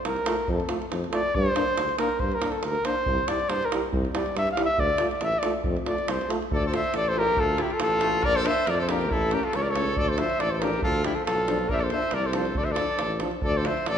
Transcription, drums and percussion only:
0.05 davul high medium
0.16 davul high soft
0.26 davul high medium
0.48 davul low medium
0.60 davul high soft
0.69 davul high medium
0.82 davul high soft
0.92 davul high medium
1.04 davul high soft
1.13 davul high medium
1.35 davul low medium
1.46 davul high soft
1.56 davul high medium
1.68 davul high soft
1.78 davul high medium
1.89 davul high soft
1.99 davul high medium
2.19 davul low medium
2.32 davul high soft
2.42 davul high medium
2.52 davul high soft
2.63 davul high medium
2.75 davul high soft
2.85 davul high medium
3.06 davul low medium
3.18 davul high soft
3.28 davul high medium
3.40 davul high soft
3.50 davul high medium
3.63 davul high soft
3.72 davul high medium
3.93 davul low medium
4.05 davul high soft
4.15 davul high medium
4.26 davul high soft
4.37 davul high medium
4.47 davul high soft
4.57 davul high medium
4.78 davul low medium
4.90 davul high soft
4.98 davul high medium
5.11 davul high soft
5.21 davul high medium
5.32 davul high soft
5.43 davul high medium
5.64 davul low medium
5.77 davul high soft
5.86 davul high medium
5.98 davul high soft
6.08 davul high medium
6.21 davul high soft
6.30 davul high medium
6.42 davul high soft
6.52 davul low loud
6.63 davul high soft
6.74 davul high medium
6.84 davul high soft
6.94 davul high medium
7.27 davul high soft
7.37 davul low medium
7.49 davul high soft
7.58 davul high medium
7.70 davul high soft
7.80 davul high medium
8.01 davul high medium
8.13 davul high soft
8.23 davul low medium
8.46 davul high medium
8.57 davul high soft
8.67 davul high medium
8.89 davul high medium
9.01 davul high soft
9.11 davul low medium
9.22 davul high soft
9.31 davul high medium
9.43 davul high soft
9.53 davul high medium
9.65 davul high soft
9.75 davul high medium
9.87 davul high soft
9.97 davul low medium
10.08 davul high soft
10.18 davul high medium
10.30 davul high soft
10.40 davul high medium
10.62 davul high medium
10.73 davul high soft
10.82 davul low medium
10.95 davul high soft
11.04 davul high medium
11.16 davul high soft
11.27 davul high medium
11.48 davul high medium
11.59 davul high soft
11.69 davul low medium
11.81 davul high soft
11.90 davul high soft
12.02 davul high soft
12.11 davul high medium
12.33 davul high medium
12.45 davul high soft
12.55 davul low medium
12.66 davul high soft
12.76 davul high medium
12.99 davul high medium
13.11 davul high soft
13.20 davul high medium
13.31 davul high soft
13.42 davul low medium
13.54 davul high soft
13.65 davul high medium
13.77 davul high soft
13.86 davul high medium

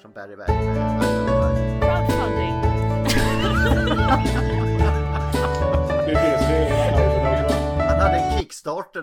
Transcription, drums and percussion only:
0.48 kick medium
0.48 shaker medium
0.62 shaker medium
0.74 shaker soft
0.88 shaker medium
1.01 snare loud
1.01 tambourine medium
1.01 shaker medium
1.15 shaker medium
1.42 kick medium
1.42 shaker medium
1.55 shaker medium
1.68 shaker soft
1.82 kick medium
1.96 shaker medium
2.09 snare loud
2.09 tambourine medium
2.09 shaker medium
2.23 shaker medium
2.49 shaker medium
2.63 kick medium
2.63 shaker medium
2.77 shaker medium
3.04 shaker soft
3.15 snare loud
3.15 tambourine medium
3.15 shaker medium
3.30 shaker soft
3.57 kick medium
3.57 shaker medium
3.71 kick medium
3.71 shaker medium
3.84 shaker soft
3.98 kick medium
4.12 shaker medium
4.25 snare loud
4.25 tambourine medium
4.25 shaker medium
4.39 shaker soft
4.52 shaker soft
4.66 shaker medium
4.79 kick medium
4.79 shaker medium
4.94 shaker medium
5.19 snare soft
5.19 shaker medium
5.32 snare loud
5.32 tambourine medium
5.32 shaker medium
5.48 shaker soft
5.74 kick medium
5.74 shaker medium
5.87 shaker medium
6.00 shaker soft
6.14 kick medium
6.28 shaker medium
6.41 snare loud
6.41 tambourine medium
6.41 shaker medium
6.55 shaker soft
6.68 shaker medium
6.82 shaker medium
6.95 kick medium
6.95 shaker medium
7.10 shaker medium
7.36 snare soft
7.36 shaker medium
7.48 snare loud
7.48 tambourine medium
7.48 shaker medium
7.62 shaker soft
7.89 kick medium
7.89 shaker medium
8.02 kick medium
8.02 shaker medium
8.16 shaker soft
8.29 shaker soft

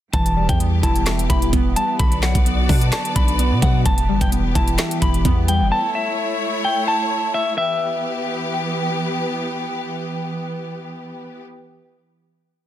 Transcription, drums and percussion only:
0.13 kick loud
0.13 closed hi-hat medium
0.26 closed hi-hat medium
0.49 kick loud
0.49 closed hi-hat medium
0.60 closed hi-hat medium
0.83 kick loud
0.83 closed hi-hat medium
0.96 closed hi-hat medium
1.06 snare loud
1.06 clap loud
1.06 closed hi-hat medium
1.19 closed hi-hat medium
1.30 kick loud
1.30 closed hi-hat medium
1.42 closed hi-hat medium
1.53 kick loud
1.53 closed hi-hat medium
1.76 closed hi-hat medium
2.00 kick loud
2.00 closed hi-hat medium
2.12 closed hi-hat medium
2.23 snare loud
2.23 clap medium
2.35 kick loud
2.35 closed hi-hat medium
2.46 closed hi-hat medium
2.69 kick loud
2.69 open hi-hat medium
2.81 closed hi-hat medium
2.92 snare loud
2.92 clap loud
2.92 closed hi-hat medium
3.05 closed hi-hat medium
3.16 kick loud
3.16 closed hi-hat medium
3.28 closed hi-hat medium
3.39 closed hi-hat medium
3.62 kick medium
3.62 closed hi-hat medium
3.86 kick loud
3.86 closed hi-hat medium
3.98 closed hi-hat medium
4.21 kick loud
4.21 closed hi-hat medium
4.32 closed hi-hat medium
4.55 kick loud
4.55 closed hi-hat medium
4.68 closed hi-hat medium
4.78 snare loud
4.78 clap loud
4.78 closed hi-hat medium
4.91 closed hi-hat medium
5.02 kick loud
5.02 closed hi-hat medium
5.14 closed hi-hat medium
5.25 kick loud
5.25 closed hi-hat medium
5.48 closed hi-hat medium

